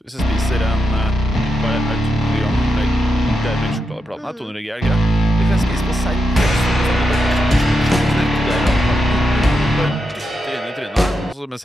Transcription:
0.19 B0 B1 F#2 B2
1.34 D1 D2 A2 D3
2.51 B0 B1 F#2 B2
3.28 D1 D2 A2 D3
4.82 A1 A2 E3 A3
5.59 B0 B1 F#2 B2
6.35 B0 B1 F#2 B2, kick, crash
7.13 crash
7.50 D1 D2 A2 D3, kick, crash
7.89 snare, crash
8.50 snare
8.66 B0 B1 F#2 B2, kick, crash
9.43 D1 D2 A2 D3, kick, crash
10.20 crash
10.96 kick, snare, crash

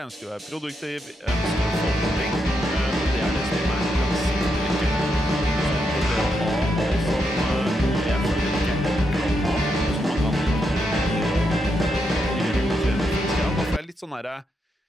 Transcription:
0.10 closed hi-hat
0.39 closed hi-hat
0.69 closed hi-hat
0.98 closed hi-hat
1.28 A1 A2 E3 A3, kick, open hi-hat
1.44 A1, snare
1.57 A1 A2 E3 A3, kick, open hi-hat
1.73 A1, snare
1.87 A1 A2 E3 A3, kick, open hi-hat
2.02 A1, snare
2.09 kick
2.16 B1 A2 E3 A3, kick, open hi-hat
2.32 C2, snare
2.45 C2 C3 G3 C4, kick, open hi-hat
2.62 C2, snare
2.76 C2 C3 G3 C4, kick, open hi-hat
2.92 C2, snare
3.05 C2 C3 G3 C4, kick, open hi-hat
3.22 C2, snare
3.28 kick
3.36 C2 C3 G3 C4, kick, open hi-hat
3.52 C2, snare
3.64 B1 G2 D3 G3, kick, open hi-hat
3.81 B1, snare
3.94 B1 G2 D3 G3, kick, open hi-hat
4.11 B1, snare
4.23 B1 G2 D3 G3, kick, open hi-hat
4.41 B1, snare
4.47 kick
4.54 B1 G2 D3 G3, kick, open hi-hat
4.70 B1, snare
4.83 D2 D3 A3 D4, kick, open hi-hat
4.99 D2, snare
5.12 D2 D3 A3 D4, kick, open hi-hat
5.29 D2, snare
5.43 D2 D3 A3 D4, kick, open hi-hat
5.58 D2 A3 A4, snare
5.65 kick
5.73 D2 D3 A3 B3 D4 B4, kick, open hi-hat
5.88 D2 A3 A4, snare
6.01 A1 A2 E3 A3, kick, crash
6.18 A1 C4 C5, snare
6.25 kick
6.31 A1 A2 E3 C4 C5, kick, open hi-hat
6.47 A1 E4 E5, snare
6.61 A1 A2 E3 E4 E5, kick, open hi-hat
6.78 A1 C5, snare
6.83 C4
6.91 A1 A2 E3 D4 D5, kick, open hi-hat
7.04 C2 C4 C5
7.08 snare
7.14 kick
7.20 C2 C3 G3 C4, kick, open hi-hat
7.36 C2 B3 B4, snare
7.43 kick
7.49 C2 C3 G3 C5, kick, open hi-hat
7.53 C4
7.62 A4
7.66 A2 A3, snare
7.78 C3 G3 G4, kick, open hi-hat
7.82 G3
7.91 C2 D4 D5, snare
8.08 C2 C3 G3 E4 E5, kick, open hi-hat
8.23 A1 D4 D5, snare
8.31 kick
8.38 B1 G2 D3 G3, kick, open hi-hat
8.54 B1 D4 D5, snare
8.61 kick
8.68 B1 G2 D3, kick, open hi-hat
8.84 B1 C5, snare
8.88 C4
8.98 B1 G2 D3 B3 B4, kick, open hi-hat
9.14 B1 D4 D5, snare
9.28 B1 G2 D3, kick, open hi-hat
9.43 F2 F4 F5, snare
9.51 kick
9.57 D2 D3 A3 D4, kick, open hi-hat
9.73 D2, snare
9.81 kick
9.87 D2 D3 A3, kick, open hi-hat
10.01 C3, snare
10.17 D3 A3, kick, open hi-hat
10.31 D2 A3 A4, snare
10.46 D2 D3 A3, kick, open hi-hat
10.50 B3 B4
10.61 D2 A3 A4, snare
10.69 kick
10.76 A1 A2 E3 A3, kick, open hi-hat
10.90 A1 C4 C5, snare
10.99 kick
11.06 A1 A2 E3 C4 C5, kick, open hi-hat
11.20 A1 E4 E5, snare
11.35 A1 A2 E3 E4 E5, kick, open hi-hat
11.50 A1 C4 C5, snare
11.64 B1 A2 E3 D4 D5, kick, open hi-hat
11.78 C2 C4 C5, snare
11.87 kick
11.94 C2 C3 G3 C4, kick, open hi-hat
12.09 C2 B3 B4, snare
12.17 kick
12.23 C2 C3 G3 C4 C5, kick, open hi-hat
12.39 A2 A3 A4, snare
12.53 C3 G3 G4, kick, open hi-hat
12.68 C2 G3 G4, snare
12.83 C2 C3 G3 A3 A4, kick, open hi-hat
12.99 C2 G3 G4, snare
13.06 kick
13.12 B1 G2 D3 G3, kick, open hi-hat
13.27 B1 B3 B4, snare
13.35 kick
13.42 B1 G2 D3, kick, open hi-hat
13.58 B1 B3 B4, snare
13.72 B1 G2 D3, kick, open hi-hat

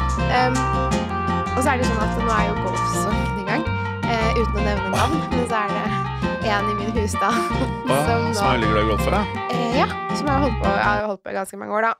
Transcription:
Already playing: C2 C4 E4 A#4 D5
0.01 low agogo
0.09 maracas
0.17 C2 E3 A#3 C4 G4 C5, high conga
0.36 C2 A#4, low conga, low agogo
0.55 G4, high conga, low agogo, maracas
0.73 A#3 C4 G4, low conga
0.82 low conga
0.91 F2 F3 G#3 C4 F4 G4 G#4, high conga, low conga, low agogo, maracas
1.01 low conga
1.09 G4, low conga
1.19 low conga
1.27 F3 C4 G4, muted steel-string acoustic guitar stroke, high conga, low conga, low agogo
1.46 F2 G4, low conga, maracas
1.57 maracas
1.64 G#4, high conga, low conga, low agogo
1.74 low conga
1.82 C2 F3 G#3 C4 G4 C5, low conga, low agogo, maracas
1.92 low conga, maracas
2.00 A#1 F3 A#3 D4 F4 A#4, high conga, low conga
2.11 low conga, maracas
2.19 D5, low conga, low agogo
2.29 maracas
2.37 A#1 F3 A#3 D4 F4 A#4, high conga, maracas
2.56 A#1, high conga, low agogo
2.67 maracas
2.74 D5, low conga, low agogo, maracas
2.84 maracas
2.92 F3 A#3 D4 F4 D5, low conga, maracas
3.10 C2 D#3 A#3 C4 G4 A#4, high conga, low agogo
3.30 low conga
3.40 low conga
3.47 D#3 A#3 C4 G4 C5, low conga, low agogo
3.58 high conga
3.65 G2 A#4, low conga
3.85 low agogo
4.02 C2 D#3 A#3 G4 A#4, high conga, low conga, low agogo
4.20 C2 E3 A#3 C4 G4 D5, low conga
4.40 low conga, low agogo
4.49 high conga
4.57 E3 A#3 C4 G4 C5
4.76 G2 A#4, low conga, low agogo
4.94 G4, high conga, low agogo
5.04 low conga
5.13 E3 A#3 C4 G4, low conga
5.31 F2 F3 G#3 C4 G4 G#4, high conga, low agogo
5.50 G4, low conga
5.59 low conga
5.68 F3 G#3 C4 G4, low conga, low agogo
5.76 high conga
5.86 C2 G4, low conga
6.04 G#4, low agogo
6.22 F2 F3 G#3 C4 G4 C5, high conga, low conga, low agogo
6.41 A#1 A#3 D4 F4, low conga
6.59 D5, low conga, low agogo
6.68 high conga
6.78 A#3 D4 F4, muted clean electric guitar stroke
6.95 F2, low conga, low agogo
7.13 D5, high conga, low agogo
7.23 low conga
7.31 A#3 D4 D5, low conga
7.36 F4
7.50 C2 D#3 A#3 A#4, high conga, low agogo
7.54 C4 G4
7.68 low conga
7.78 low conga
7.87 D#3 A#3 C4 G4 C5, low conga, low agogo
7.95 high conga
8.05 G2 A#4, low conga
8.26 low agogo
8.42 C2 A#3 C4 G4 A#4, high conga, low conga, low agogo
8.61 C2 E3 A#3 C4 G4 D5, low conga
8.81 low agogo
8.89 high conga
8.98 E3 A#3 C4 G4 C5
9.15 G2 A#4, low conga, low agogo
9.35 G4, high conga, low agogo
9.44 low conga
9.53 E3 A#3 C4 G4, low conga
9.72 F2 F3 G#3 G4 G#4, muted steel-string acoustic guitar stroke, high conga, low conga, low agogo
9.90 G4, low conga
10.08 F3 G#3 C4 G4, low conga, low agogo
10.18 high conga
10.27 C2 G4, low conga
10.45 G#4, low agogo
10.63 F2 F3 G#3 C4 G4 C5, high conga, low conga, low agogo
10.83 A#1 A#3 D4, muted steel-string acoustic guitar stroke, low conga
10.92 low conga

